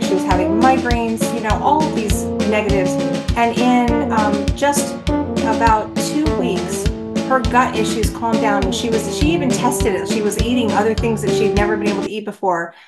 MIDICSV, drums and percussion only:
0, 0, Header, 1, 2, 480
1, 0, Start_track
1, 0, Tempo, 594648
1, 738, Time_signature, 2, 2, 24, 8
1, 5536, Tempo, 589391
1, 9776, End_track
2, 0, Start_track
2, 0, Title_t, "Drums"
2, 17, Note_on_c, 9, 38, 89
2, 97, Note_off_c, 9, 38, 0
2, 132, Note_on_c, 9, 38, 23
2, 213, Note_off_c, 9, 38, 0
2, 250, Note_on_c, 9, 36, 67
2, 257, Note_on_c, 9, 38, 23
2, 330, Note_off_c, 9, 36, 0
2, 338, Note_off_c, 9, 38, 0
2, 496, Note_on_c, 9, 38, 82
2, 577, Note_off_c, 9, 38, 0
2, 619, Note_on_c, 9, 38, 54
2, 700, Note_off_c, 9, 38, 0
2, 733, Note_on_c, 9, 36, 91
2, 813, Note_off_c, 9, 36, 0
2, 862, Note_on_c, 9, 38, 20
2, 943, Note_off_c, 9, 38, 0
2, 979, Note_on_c, 9, 38, 89
2, 1060, Note_off_c, 9, 38, 0
2, 1098, Note_on_c, 9, 38, 26
2, 1179, Note_off_c, 9, 38, 0
2, 1211, Note_on_c, 9, 36, 74
2, 1292, Note_off_c, 9, 36, 0
2, 1455, Note_on_c, 9, 38, 86
2, 1535, Note_off_c, 9, 38, 0
2, 1580, Note_on_c, 9, 38, 65
2, 1661, Note_off_c, 9, 38, 0
2, 1694, Note_on_c, 9, 36, 87
2, 1774, Note_off_c, 9, 36, 0
2, 1935, Note_on_c, 9, 38, 87
2, 2016, Note_off_c, 9, 38, 0
2, 2174, Note_on_c, 9, 38, 45
2, 2175, Note_on_c, 9, 36, 72
2, 2255, Note_off_c, 9, 36, 0
2, 2255, Note_off_c, 9, 38, 0
2, 2298, Note_on_c, 9, 38, 52
2, 2379, Note_off_c, 9, 38, 0
2, 2410, Note_on_c, 9, 38, 59
2, 2490, Note_off_c, 9, 38, 0
2, 2528, Note_on_c, 9, 38, 66
2, 2609, Note_off_c, 9, 38, 0
2, 2647, Note_on_c, 9, 49, 64
2, 2652, Note_on_c, 9, 36, 80
2, 2727, Note_off_c, 9, 49, 0
2, 2733, Note_off_c, 9, 36, 0
2, 2762, Note_on_c, 9, 38, 21
2, 2843, Note_off_c, 9, 38, 0
2, 2878, Note_on_c, 9, 38, 88
2, 2958, Note_off_c, 9, 38, 0
2, 3132, Note_on_c, 9, 36, 60
2, 3213, Note_off_c, 9, 36, 0
2, 3370, Note_on_c, 9, 38, 82
2, 3451, Note_off_c, 9, 38, 0
2, 3490, Note_on_c, 9, 38, 60
2, 3571, Note_off_c, 9, 38, 0
2, 3614, Note_on_c, 9, 36, 92
2, 3695, Note_off_c, 9, 36, 0
2, 3845, Note_on_c, 9, 38, 81
2, 3925, Note_off_c, 9, 38, 0
2, 4093, Note_on_c, 9, 36, 65
2, 4173, Note_off_c, 9, 36, 0
2, 4331, Note_on_c, 9, 38, 88
2, 4412, Note_off_c, 9, 38, 0
2, 4452, Note_on_c, 9, 38, 60
2, 4533, Note_off_c, 9, 38, 0
2, 4575, Note_on_c, 9, 36, 92
2, 4656, Note_off_c, 9, 36, 0
2, 4813, Note_on_c, 9, 38, 93
2, 4894, Note_off_c, 9, 38, 0
2, 4936, Note_on_c, 9, 38, 23
2, 5017, Note_off_c, 9, 38, 0
2, 5055, Note_on_c, 9, 36, 63
2, 5059, Note_on_c, 9, 38, 27
2, 5136, Note_off_c, 9, 36, 0
2, 5140, Note_off_c, 9, 38, 0
2, 5294, Note_on_c, 9, 38, 76
2, 5375, Note_off_c, 9, 38, 0
2, 5421, Note_on_c, 9, 38, 57
2, 5502, Note_off_c, 9, 38, 0
2, 5535, Note_on_c, 9, 36, 88
2, 5616, Note_off_c, 9, 36, 0
2, 5780, Note_on_c, 9, 38, 74
2, 5861, Note_off_c, 9, 38, 0
2, 6014, Note_on_c, 9, 36, 68
2, 6016, Note_on_c, 9, 38, 23
2, 6095, Note_off_c, 9, 36, 0
2, 6098, Note_off_c, 9, 38, 0
2, 6259, Note_on_c, 9, 38, 47
2, 6341, Note_off_c, 9, 38, 0
2, 6372, Note_on_c, 9, 38, 69
2, 6453, Note_off_c, 9, 38, 0
2, 6493, Note_on_c, 9, 36, 90
2, 6574, Note_off_c, 9, 36, 0
2, 6732, Note_on_c, 9, 38, 82
2, 6813, Note_off_c, 9, 38, 0
2, 6973, Note_on_c, 9, 36, 59
2, 7055, Note_off_c, 9, 36, 0
2, 7096, Note_on_c, 9, 38, 23
2, 7177, Note_off_c, 9, 38, 0
2, 7216, Note_on_c, 9, 38, 79
2, 7298, Note_off_c, 9, 38, 0
2, 7334, Note_on_c, 9, 38, 21
2, 7416, Note_off_c, 9, 38, 0
2, 7454, Note_on_c, 9, 36, 92
2, 7535, Note_off_c, 9, 36, 0
2, 7688, Note_on_c, 9, 38, 87
2, 7770, Note_off_c, 9, 38, 0
2, 7934, Note_on_c, 9, 36, 68
2, 8016, Note_off_c, 9, 36, 0
2, 8175, Note_on_c, 9, 38, 83
2, 8256, Note_off_c, 9, 38, 0
2, 8297, Note_on_c, 9, 38, 19
2, 8378, Note_off_c, 9, 38, 0
2, 8414, Note_on_c, 9, 36, 88
2, 8496, Note_off_c, 9, 36, 0
2, 8652, Note_on_c, 9, 38, 76
2, 8733, Note_off_c, 9, 38, 0
2, 8890, Note_on_c, 9, 36, 62
2, 8971, Note_off_c, 9, 36, 0
2, 9129, Note_on_c, 9, 38, 73
2, 9211, Note_off_c, 9, 38, 0
2, 9255, Note_on_c, 9, 38, 23
2, 9336, Note_off_c, 9, 38, 0
2, 9368, Note_on_c, 9, 38, 28
2, 9370, Note_on_c, 9, 36, 83
2, 9450, Note_off_c, 9, 38, 0
2, 9452, Note_off_c, 9, 36, 0
2, 9610, Note_on_c, 9, 38, 85
2, 9692, Note_off_c, 9, 38, 0
2, 9737, Note_on_c, 9, 38, 50
2, 9776, Note_off_c, 9, 38, 0
2, 9776, End_track
0, 0, End_of_file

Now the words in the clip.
She was having migraines, you know, all of these negatives. And in um, just about two weeks, her gut issues calmed down and she was she even tested it she was eating other things that she'd never been able to eat before